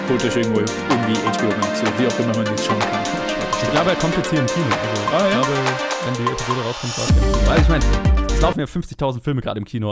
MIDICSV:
0, 0, Header, 1, 10, 480
1, 0, Start_track
1, 0, Key_signature, -2, "minor"
1, 0, Tempo, 476190
1, 1396, Time_signature, 4, 2, 24, 8
1, 8595, End_track
2, 0, Start_track
2, 0, Title_t, "Soft synth lead"
2, 0, Program_c, 0, 80
2, 0, Note_on_c, 0, 72, 94
2, 437, Note_on_c, 0, 70, 92
2, 452, Note_off_c, 0, 72, 0
2, 917, Note_on_c, 0, 77, 98
2, 932, Note_off_c, 0, 70, 0
2, 1391, Note_off_c, 0, 77, 0
2, 1397, Note_on_c, 0, 75, 107
2, 1505, Note_off_c, 0, 75, 0
2, 1637, Note_on_c, 0, 75, 93
2, 1877, Note_on_c, 0, 74, 101
2, 1893, Note_off_c, 0, 75, 0
2, 2358, Note_on_c, 0, 72, 98
2, 2373, Note_off_c, 0, 74, 0
2, 2837, Note_on_c, 0, 77, 100
2, 2852, Note_off_c, 0, 72, 0
2, 3311, Note_off_c, 0, 77, 0
2, 3317, Note_on_c, 0, 75, 104
2, 3539, Note_off_c, 0, 75, 0
2, 3557, Note_on_c, 0, 75, 96
2, 3798, Note_on_c, 0, 74, 94
2, 3813, Note_off_c, 0, 75, 0
2, 4271, Note_off_c, 0, 74, 0
2, 4277, Note_on_c, 0, 72, 91
2, 4757, Note_on_c, 0, 75, 101
2, 4772, Note_off_c, 0, 72, 0
2, 5237, Note_on_c, 0, 74, 98
2, 5252, Note_off_c, 0, 75, 0
2, 5471, Note_off_c, 0, 74, 0
2, 5477, Note_on_c, 0, 74, 94
2, 5717, Note_on_c, 0, 72, 97
2, 5732, Note_off_c, 0, 74, 0
2, 6190, Note_off_c, 0, 72, 0
2, 6196, Note_on_c, 0, 70, 79
2, 6642, Note_off_c, 0, 70, 0
2, 7155, Note_on_c, 0, 74, 123
2, 7835, Note_off_c, 0, 74, 0
2, 8116, Note_on_c, 0, 74, 109
2, 8356, Note_on_c, 0, 70, 102
2, 8371, Note_off_c, 0, 74, 0
2, 8595, Note_off_c, 0, 70, 0
2, 8595, End_track
3, 0, Start_track
3, 0, Title_t, "Supersaw synth"
3, 0, Program_c, 1, 81
3, 0, Note_on_c, 1, 43, 93
3, 0, Note_on_c, 1, 55, 86
3, 0, Note_on_c, 1, 62, 87
3, 0, Note_on_c, 1, 65, 85
3, 0, Note_on_c, 1, 70, 100
3, 167, Note_off_c, 1, 43, 0
3, 167, Note_off_c, 1, 55, 0
3, 167, Note_off_c, 1, 62, 0
3, 167, Note_off_c, 1, 65, 0
3, 167, Note_off_c, 1, 70, 0
3, 195, Note_on_c, 1, 43, 76
3, 195, Note_on_c, 1, 55, 67
3, 195, Note_on_c, 1, 62, 73
3, 195, Note_on_c, 1, 65, 68
3, 195, Note_on_c, 1, 70, 79
3, 330, Note_off_c, 1, 43, 0
3, 330, Note_off_c, 1, 55, 0
3, 330, Note_off_c, 1, 62, 0
3, 330, Note_off_c, 1, 65, 0
3, 330, Note_off_c, 1, 70, 0
3, 675, Note_on_c, 1, 43, 86
3, 675, Note_on_c, 1, 55, 81
3, 675, Note_on_c, 1, 62, 78
3, 675, Note_on_c, 1, 65, 80
3, 675, Note_on_c, 1, 70, 98
3, 1127, Note_off_c, 1, 43, 0
3, 1127, Note_off_c, 1, 55, 0
3, 1127, Note_off_c, 1, 62, 0
3, 1127, Note_off_c, 1, 65, 0
3, 1127, Note_off_c, 1, 70, 0
3, 1155, Note_on_c, 1, 63, 78
3, 1155, Note_on_c, 1, 72, 92
3, 1156, Note_on_c, 1, 57, 88
3, 1156, Note_on_c, 1, 65, 74
3, 1607, Note_off_c, 1, 57, 0
3, 1607, Note_off_c, 1, 63, 0
3, 1607, Note_off_c, 1, 65, 0
3, 1607, Note_off_c, 1, 72, 0
3, 1636, Note_on_c, 1, 57, 91
3, 1636, Note_on_c, 1, 63, 84
3, 1636, Note_on_c, 1, 65, 83
3, 1636, Note_on_c, 1, 72, 100
3, 2087, Note_off_c, 1, 57, 0
3, 2087, Note_off_c, 1, 63, 0
3, 2087, Note_off_c, 1, 65, 0
3, 2087, Note_off_c, 1, 72, 0
3, 2115, Note_on_c, 1, 57, 75
3, 2115, Note_on_c, 1, 63, 73
3, 2115, Note_on_c, 1, 65, 71
3, 2116, Note_on_c, 1, 72, 81
3, 2250, Note_off_c, 1, 57, 0
3, 2250, Note_off_c, 1, 63, 0
3, 2250, Note_off_c, 1, 65, 0
3, 2251, Note_off_c, 1, 72, 0
3, 2596, Note_on_c, 1, 57, 84
3, 2596, Note_on_c, 1, 65, 77
3, 2596, Note_on_c, 1, 72, 93
3, 2597, Note_on_c, 1, 63, 78
3, 3047, Note_off_c, 1, 57, 0
3, 3048, Note_off_c, 1, 63, 0
3, 3048, Note_off_c, 1, 65, 0
3, 3048, Note_off_c, 1, 72, 0
3, 3076, Note_on_c, 1, 54, 80
3, 3076, Note_on_c, 1, 62, 78
3, 3076, Note_on_c, 1, 63, 76
3, 3076, Note_on_c, 1, 72, 96
3, 3527, Note_off_c, 1, 54, 0
3, 3527, Note_off_c, 1, 62, 0
3, 3527, Note_off_c, 1, 63, 0
3, 3527, Note_off_c, 1, 72, 0
3, 3555, Note_on_c, 1, 63, 87
3, 3556, Note_on_c, 1, 54, 97
3, 3556, Note_on_c, 1, 62, 90
3, 3556, Note_on_c, 1, 72, 106
3, 4007, Note_off_c, 1, 54, 0
3, 4007, Note_off_c, 1, 62, 0
3, 4007, Note_off_c, 1, 63, 0
3, 4007, Note_off_c, 1, 72, 0
3, 4035, Note_on_c, 1, 54, 76
3, 4035, Note_on_c, 1, 62, 69
3, 4035, Note_on_c, 1, 63, 68
3, 4035, Note_on_c, 1, 72, 86
3, 4170, Note_off_c, 1, 62, 0
3, 4170, Note_off_c, 1, 72, 0
3, 4171, Note_off_c, 1, 54, 0
3, 4171, Note_off_c, 1, 63, 0
3, 4515, Note_on_c, 1, 62, 79
3, 4515, Note_on_c, 1, 63, 81
3, 4515, Note_on_c, 1, 72, 96
3, 4516, Note_on_c, 1, 54, 85
3, 4967, Note_off_c, 1, 54, 0
3, 4967, Note_off_c, 1, 62, 0
3, 4967, Note_off_c, 1, 63, 0
3, 4967, Note_off_c, 1, 72, 0
3, 4995, Note_on_c, 1, 48, 85
3, 4995, Note_on_c, 1, 58, 82
3, 4995, Note_on_c, 1, 62, 76
3, 4995, Note_on_c, 1, 63, 80
3, 4995, Note_on_c, 1, 72, 96
3, 5447, Note_off_c, 1, 48, 0
3, 5447, Note_off_c, 1, 58, 0
3, 5447, Note_off_c, 1, 62, 0
3, 5447, Note_off_c, 1, 63, 0
3, 5447, Note_off_c, 1, 72, 0
3, 5475, Note_on_c, 1, 48, 91
3, 5475, Note_on_c, 1, 58, 87
3, 5475, Note_on_c, 1, 62, 87
3, 5475, Note_on_c, 1, 63, 85
3, 5475, Note_on_c, 1, 72, 106
3, 5927, Note_off_c, 1, 48, 0
3, 5927, Note_off_c, 1, 58, 0
3, 5927, Note_off_c, 1, 62, 0
3, 5927, Note_off_c, 1, 63, 0
3, 5927, Note_off_c, 1, 72, 0
3, 5955, Note_on_c, 1, 48, 78
3, 5955, Note_on_c, 1, 58, 71
3, 5955, Note_on_c, 1, 62, 69
3, 5955, Note_on_c, 1, 63, 71
3, 5955, Note_on_c, 1, 72, 86
3, 6090, Note_off_c, 1, 48, 0
3, 6090, Note_off_c, 1, 58, 0
3, 6090, Note_off_c, 1, 63, 0
3, 6090, Note_off_c, 1, 72, 0
3, 6091, Note_off_c, 1, 62, 0
3, 6435, Note_on_c, 1, 48, 91
3, 6435, Note_on_c, 1, 58, 83
3, 6435, Note_on_c, 1, 70, 98
3, 6436, Note_on_c, 1, 62, 85
3, 6436, Note_on_c, 1, 63, 78
3, 6570, Note_off_c, 1, 48, 0
3, 6570, Note_off_c, 1, 58, 0
3, 6570, Note_off_c, 1, 70, 0
3, 6571, Note_off_c, 1, 62, 0
3, 6571, Note_off_c, 1, 63, 0
3, 7394, Note_on_c, 1, 43, 95
3, 7394, Note_on_c, 1, 65, 88
3, 7395, Note_on_c, 1, 55, 87
3, 7395, Note_on_c, 1, 62, 84
3, 7395, Note_on_c, 1, 70, 98
3, 7847, Note_off_c, 1, 43, 0
3, 7847, Note_off_c, 1, 55, 0
3, 7847, Note_off_c, 1, 62, 0
3, 7847, Note_off_c, 1, 65, 0
3, 7847, Note_off_c, 1, 70, 0
3, 7874, Note_on_c, 1, 55, 69
3, 7874, Note_on_c, 1, 65, 65
3, 7874, Note_on_c, 1, 70, 81
3, 7875, Note_on_c, 1, 43, 76
3, 7875, Note_on_c, 1, 62, 70
3, 8010, Note_off_c, 1, 43, 0
3, 8010, Note_off_c, 1, 55, 0
3, 8010, Note_off_c, 1, 62, 0
3, 8010, Note_off_c, 1, 65, 0
3, 8010, Note_off_c, 1, 70, 0
3, 8355, Note_on_c, 1, 43, 84
3, 8355, Note_on_c, 1, 55, 81
3, 8355, Note_on_c, 1, 62, 82
3, 8355, Note_on_c, 1, 65, 79
3, 8355, Note_on_c, 1, 70, 97
3, 8595, Note_off_c, 1, 43, 0
3, 8595, Note_off_c, 1, 55, 0
3, 8595, Note_off_c, 1, 62, 0
3, 8595, Note_off_c, 1, 65, 0
3, 8595, Note_off_c, 1, 70, 0
3, 8595, End_track
4, 0, Start_track
4, 0, Title_t, "Ambient pad"
4, 0, Program_c, 2, 92
4, 0, Note_on_c, 2, 51, 87
4, 0, Note_on_c, 2, 55, 76
4, 0, Note_on_c, 2, 58, 81
4, 0, Note_on_c, 2, 65, 83
4, 0, Note_on_c, 2, 70, 94
4, 1358, Note_off_c, 2, 51, 0
4, 1358, Note_off_c, 2, 55, 0
4, 1358, Note_off_c, 2, 70, 0
4, 1377, Note_off_c, 2, 58, 0
4, 1396, Note_on_c, 2, 60, 82
4, 1396, Note_on_c, 2, 72, 92
4, 1397, Note_on_c, 2, 51, 82
4, 1397, Note_on_c, 2, 57, 77
4, 3277, Note_off_c, 2, 65, 0
4, 3297, Note_off_c, 2, 60, 0
4, 3316, Note_on_c, 2, 66, 78
4, 3317, Note_on_c, 2, 78, 80
4, 5198, Note_off_c, 2, 57, 0
4, 5217, Note_off_c, 2, 66, 0
4, 5234, Note_on_c, 2, 58, 79
4, 5235, Note_on_c, 2, 67, 81
4, 6636, Note_off_c, 2, 51, 0
4, 6636, Note_off_c, 2, 72, 0
4, 6643, Note_off_c, 2, 78, 0
4, 6661, Note_off_c, 2, 58, 0
4, 6661, Note_off_c, 2, 67, 0
4, 7156, Note_on_c, 2, 55, 80
4, 7157, Note_on_c, 2, 50, 86
4, 7157, Note_on_c, 2, 58, 81
4, 7157, Note_on_c, 2, 65, 80
4, 7157, Note_on_c, 2, 67, 95
4, 8595, Note_off_c, 2, 50, 0
4, 8595, Note_off_c, 2, 55, 0
4, 8595, Note_off_c, 2, 58, 0
4, 8595, Note_off_c, 2, 65, 0
4, 8595, Note_off_c, 2, 67, 0
4, 8595, End_track
5, 0, Start_track
5, 0, Title_t, "Synth pluck"
5, 0, Program_c, 3, 84
5, 77, Note_on_c, 3, 62, 99
5, 128, Note_off_c, 3, 62, 0
5, 557, Note_on_c, 3, 55, 74
5, 608, Note_off_c, 3, 55, 0
5, 1037, Note_on_c, 3, 62, 102
5, 1068, Note_off_c, 3, 62, 0
5, 1156, Note_on_c, 3, 58, 75
5, 1235, Note_off_c, 3, 58, 0
5, 1277, Note_on_c, 3, 55, 104
5, 1308, Note_off_c, 3, 55, 0
5, 1396, Note_on_c, 3, 55, 102
5, 1427, Note_off_c, 3, 55, 0
5, 1517, Note_on_c, 3, 62, 100
5, 1568, Note_off_c, 3, 62, 0
5, 1997, Note_on_c, 3, 55, 73
5, 2048, Note_off_c, 3, 55, 0
5, 2477, Note_on_c, 3, 62, 106
5, 2508, Note_off_c, 3, 62, 0
5, 2596, Note_on_c, 3, 57, 77
5, 2674, Note_off_c, 3, 57, 0
5, 2717, Note_on_c, 3, 55, 106
5, 2748, Note_off_c, 3, 55, 0
5, 2835, Note_on_c, 3, 55, 98
5, 2867, Note_off_c, 3, 55, 0
5, 2957, Note_on_c, 3, 62, 106
5, 3008, Note_off_c, 3, 62, 0
5, 3436, Note_on_c, 3, 54, 78
5, 3488, Note_off_c, 3, 54, 0
5, 3916, Note_on_c, 3, 62, 100
5, 3948, Note_off_c, 3, 62, 0
5, 4035, Note_on_c, 3, 57, 77
5, 4114, Note_off_c, 3, 57, 0
5, 4156, Note_on_c, 3, 54, 111
5, 4187, Note_off_c, 3, 54, 0
5, 4275, Note_on_c, 3, 54, 106
5, 4307, Note_off_c, 3, 54, 0
5, 4396, Note_on_c, 3, 62, 103
5, 4448, Note_off_c, 3, 62, 0
5, 4876, Note_on_c, 3, 54, 80
5, 4928, Note_off_c, 3, 54, 0
5, 5355, Note_on_c, 3, 62, 102
5, 5387, Note_off_c, 3, 62, 0
5, 5474, Note_on_c, 3, 58, 73
5, 5554, Note_off_c, 3, 58, 0
5, 5596, Note_on_c, 3, 55, 105
5, 5627, Note_off_c, 3, 55, 0
5, 5715, Note_on_c, 3, 55, 107
5, 5747, Note_off_c, 3, 55, 0
5, 5836, Note_on_c, 3, 62, 103
5, 5888, Note_off_c, 3, 62, 0
5, 6316, Note_on_c, 3, 55, 75
5, 6368, Note_off_c, 3, 55, 0
5, 7276, Note_on_c, 3, 55, 80
5, 7276, Note_on_c, 3, 67, 55
5, 7328, Note_off_c, 3, 55, 0
5, 7328, Note_off_c, 3, 67, 0
5, 7756, Note_on_c, 3, 62, 98
5, 7756, Note_on_c, 3, 74, 70
5, 7788, Note_off_c, 3, 62, 0
5, 7788, Note_off_c, 3, 74, 0
5, 7875, Note_on_c, 3, 58, 77
5, 7875, Note_on_c, 3, 70, 53
5, 7954, Note_off_c, 3, 58, 0
5, 7954, Note_off_c, 3, 70, 0
5, 7996, Note_on_c, 3, 55, 103
5, 7996, Note_on_c, 3, 67, 77
5, 8027, Note_off_c, 3, 55, 0
5, 8027, Note_off_c, 3, 67, 0
5, 8115, Note_on_c, 3, 55, 112
5, 8115, Note_on_c, 3, 67, 71
5, 8147, Note_off_c, 3, 55, 0
5, 8147, Note_off_c, 3, 67, 0
5, 8236, Note_on_c, 3, 62, 103
5, 8236, Note_on_c, 3, 74, 70
5, 8288, Note_off_c, 3, 62, 0
5, 8288, Note_off_c, 3, 74, 0
5, 8595, End_track
6, 0, Start_track
6, 0, Title_t, "Analog synth bass"
6, 0, Program_c, 4, 38
6, 7395, Note_on_c, 4, 31, 103
6, 7551, Note_off_c, 4, 31, 0
6, 7875, Note_on_c, 4, 31, 82
6, 8031, Note_off_c, 4, 31, 0
6, 8355, Note_on_c, 4, 31, 92
6, 8511, Note_off_c, 4, 31, 0
6, 8595, End_track
7, 0, Start_track
7, 0, Title_t, "Impact"
7, 0, Program_c, 5, 103
7, 7155, Note_on_c, 5, 60, 79
7, 8595, Note_off_c, 5, 60, 0
7, 8595, End_track
8, 0, Start_track
8, 0, Title_t, "Reverse cymbal"
8, 0, Program_c, 6, 119
8, 6195, Note_on_c, 6, 60, 77
8, 7155, Note_off_c, 6, 60, 0
8, 8595, End_track
9, 0, Start_track
9, 0, Title_t, "Riser"
9, 0, Program_c, 7, 103
9, 0, Note_on_c, 7, 60, 81
9, 7155, Note_off_c, 7, 60, 0
9, 8595, End_track
10, 0, Start_track
10, 0, Title_t, "Drums"
10, 77, Note_on_c, 9, 42, 37
10, 178, Note_off_c, 9, 42, 0
10, 196, Note_on_c, 9, 46, 102
10, 297, Note_off_c, 9, 46, 0
10, 318, Note_on_c, 9, 42, 38
10, 419, Note_off_c, 9, 42, 0
10, 436, Note_on_c, 9, 42, 85
10, 537, Note_off_c, 9, 42, 0
10, 558, Note_on_c, 9, 42, 36
10, 659, Note_off_c, 9, 42, 0
10, 677, Note_on_c, 9, 46, 106
10, 778, Note_off_c, 9, 46, 0
10, 798, Note_on_c, 9, 42, 36
10, 899, Note_off_c, 9, 42, 0
10, 917, Note_on_c, 9, 42, 84
10, 917, Note_on_c, 9, 76, 84
10, 919, Note_on_c, 9, 39, 113
10, 1018, Note_off_c, 9, 42, 0
10, 1018, Note_off_c, 9, 76, 0
10, 1020, Note_off_c, 9, 39, 0
10, 1038, Note_on_c, 9, 42, 36
10, 1139, Note_off_c, 9, 42, 0
10, 1157, Note_on_c, 9, 46, 104
10, 1258, Note_off_c, 9, 46, 0
10, 1278, Note_on_c, 9, 42, 37
10, 1278, Note_on_c, 9, 76, 82
10, 1379, Note_off_c, 9, 42, 0
10, 1379, Note_off_c, 9, 76, 0
10, 1397, Note_on_c, 9, 42, 99
10, 1498, Note_off_c, 9, 42, 0
10, 1518, Note_on_c, 9, 42, 39
10, 1619, Note_off_c, 9, 42, 0
10, 1637, Note_on_c, 9, 46, 100
10, 1637, Note_on_c, 9, 76, 80
10, 1738, Note_off_c, 9, 46, 0
10, 1738, Note_off_c, 9, 76, 0
10, 1758, Note_on_c, 9, 42, 38
10, 1859, Note_off_c, 9, 42, 0
10, 1877, Note_on_c, 9, 42, 88
10, 1879, Note_on_c, 9, 39, 100
10, 1978, Note_off_c, 9, 42, 0
10, 1980, Note_off_c, 9, 39, 0
10, 1999, Note_on_c, 9, 42, 37
10, 2099, Note_off_c, 9, 42, 0
10, 2117, Note_on_c, 9, 46, 101
10, 2218, Note_off_c, 9, 46, 0
10, 2238, Note_on_c, 9, 42, 36
10, 2339, Note_off_c, 9, 42, 0
10, 2357, Note_on_c, 9, 42, 88
10, 2458, Note_off_c, 9, 42, 0
10, 2478, Note_on_c, 9, 42, 40
10, 2579, Note_off_c, 9, 42, 0
10, 2597, Note_on_c, 9, 46, 103
10, 2697, Note_off_c, 9, 46, 0
10, 2717, Note_on_c, 9, 42, 38
10, 2717, Note_on_c, 9, 76, 64
10, 2818, Note_off_c, 9, 42, 0
10, 2818, Note_off_c, 9, 76, 0
10, 2836, Note_on_c, 9, 42, 88
10, 2838, Note_on_c, 9, 39, 118
10, 2937, Note_off_c, 9, 42, 0
10, 2939, Note_off_c, 9, 39, 0
10, 2957, Note_on_c, 9, 42, 37
10, 3058, Note_off_c, 9, 42, 0
10, 3076, Note_on_c, 9, 46, 106
10, 3176, Note_off_c, 9, 46, 0
10, 3197, Note_on_c, 9, 42, 40
10, 3298, Note_off_c, 9, 42, 0
10, 3315, Note_on_c, 9, 42, 100
10, 3416, Note_off_c, 9, 42, 0
10, 3437, Note_on_c, 9, 42, 44
10, 3538, Note_off_c, 9, 42, 0
10, 3555, Note_on_c, 9, 46, 100
10, 3555, Note_on_c, 9, 76, 81
10, 3656, Note_off_c, 9, 46, 0
10, 3656, Note_off_c, 9, 76, 0
10, 3676, Note_on_c, 9, 42, 42
10, 3777, Note_off_c, 9, 42, 0
10, 3795, Note_on_c, 9, 42, 90
10, 3797, Note_on_c, 9, 39, 114
10, 3896, Note_off_c, 9, 42, 0
10, 3898, Note_off_c, 9, 39, 0
10, 3916, Note_on_c, 9, 42, 39
10, 4017, Note_off_c, 9, 42, 0
10, 4035, Note_on_c, 9, 46, 104
10, 4136, Note_off_c, 9, 46, 0
10, 4156, Note_on_c, 9, 42, 38
10, 4257, Note_off_c, 9, 42, 0
10, 4276, Note_on_c, 9, 42, 93
10, 4376, Note_off_c, 9, 42, 0
10, 4397, Note_on_c, 9, 42, 42
10, 4497, Note_off_c, 9, 42, 0
10, 4516, Note_on_c, 9, 46, 103
10, 4616, Note_off_c, 9, 46, 0
10, 4636, Note_on_c, 9, 42, 42
10, 4737, Note_off_c, 9, 42, 0
10, 4756, Note_on_c, 9, 42, 94
10, 4756, Note_on_c, 9, 76, 82
10, 4757, Note_on_c, 9, 39, 117
10, 4856, Note_off_c, 9, 42, 0
10, 4856, Note_off_c, 9, 76, 0
10, 4858, Note_off_c, 9, 39, 0
10, 4876, Note_on_c, 9, 42, 40
10, 4977, Note_off_c, 9, 42, 0
10, 4995, Note_on_c, 9, 46, 98
10, 5096, Note_off_c, 9, 46, 0
10, 5116, Note_on_c, 9, 42, 41
10, 5116, Note_on_c, 9, 76, 82
10, 5217, Note_off_c, 9, 42, 0
10, 5217, Note_off_c, 9, 76, 0
10, 5235, Note_on_c, 9, 42, 103
10, 5336, Note_off_c, 9, 42, 0
10, 5356, Note_on_c, 9, 42, 44
10, 5457, Note_off_c, 9, 42, 0
10, 5475, Note_on_c, 9, 46, 98
10, 5475, Note_on_c, 9, 76, 79
10, 5576, Note_off_c, 9, 46, 0
10, 5576, Note_off_c, 9, 76, 0
10, 5596, Note_on_c, 9, 42, 42
10, 5697, Note_off_c, 9, 42, 0
10, 5715, Note_on_c, 9, 42, 95
10, 5717, Note_on_c, 9, 39, 112
10, 5816, Note_off_c, 9, 42, 0
10, 5818, Note_off_c, 9, 39, 0
10, 5836, Note_on_c, 9, 42, 41
10, 5937, Note_off_c, 9, 42, 0
10, 5955, Note_on_c, 9, 46, 100
10, 5957, Note_on_c, 9, 39, 59
10, 6056, Note_off_c, 9, 46, 0
10, 6058, Note_off_c, 9, 39, 0
10, 6076, Note_on_c, 9, 42, 41
10, 6177, Note_off_c, 9, 42, 0
10, 6195, Note_on_c, 9, 42, 93
10, 6296, Note_off_c, 9, 42, 0
10, 6316, Note_on_c, 9, 42, 43
10, 6316, Note_on_c, 9, 76, 85
10, 6417, Note_off_c, 9, 42, 0
10, 6417, Note_off_c, 9, 76, 0
10, 6435, Note_on_c, 9, 46, 100
10, 6536, Note_off_c, 9, 46, 0
10, 6557, Note_on_c, 9, 42, 44
10, 6557, Note_on_c, 9, 76, 66
10, 6658, Note_off_c, 9, 42, 0
10, 6658, Note_off_c, 9, 76, 0
10, 7155, Note_on_c, 9, 36, 122
10, 7155, Note_on_c, 9, 42, 58
10, 7155, Note_on_c, 9, 49, 111
10, 7256, Note_off_c, 9, 36, 0
10, 7256, Note_off_c, 9, 42, 0
10, 7256, Note_off_c, 9, 49, 0
10, 7396, Note_on_c, 9, 46, 96
10, 7396, Note_on_c, 9, 76, 71
10, 7497, Note_off_c, 9, 46, 0
10, 7497, Note_off_c, 9, 76, 0
10, 7516, Note_on_c, 9, 42, 67
10, 7617, Note_off_c, 9, 42, 0
10, 7635, Note_on_c, 9, 36, 115
10, 7635, Note_on_c, 9, 42, 55
10, 7637, Note_on_c, 9, 39, 122
10, 7736, Note_off_c, 9, 36, 0
10, 7736, Note_off_c, 9, 42, 0
10, 7738, Note_off_c, 9, 39, 0
10, 7875, Note_on_c, 9, 46, 108
10, 7976, Note_off_c, 9, 46, 0
10, 7996, Note_on_c, 9, 42, 67
10, 8097, Note_off_c, 9, 42, 0
10, 8115, Note_on_c, 9, 36, 123
10, 8115, Note_on_c, 9, 42, 56
10, 8216, Note_off_c, 9, 36, 0
10, 8216, Note_off_c, 9, 42, 0
10, 8355, Note_on_c, 9, 46, 109
10, 8456, Note_off_c, 9, 46, 0
10, 8476, Note_on_c, 9, 42, 69
10, 8577, Note_off_c, 9, 42, 0
10, 8595, End_track
0, 0, End_of_file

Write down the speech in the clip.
Holt euch irgendwo irgendwie HBO Max oder wie auch immer man den schauen kann und schaut euch Ich den glaube, an. er kommt jetzt hier im Kino. Also Ah, ich ja? glaube, wenn die Episode rauskommt, läuft er im Kino. Also ich meine, es laufen ja 50.000 Filme gerade im Kino.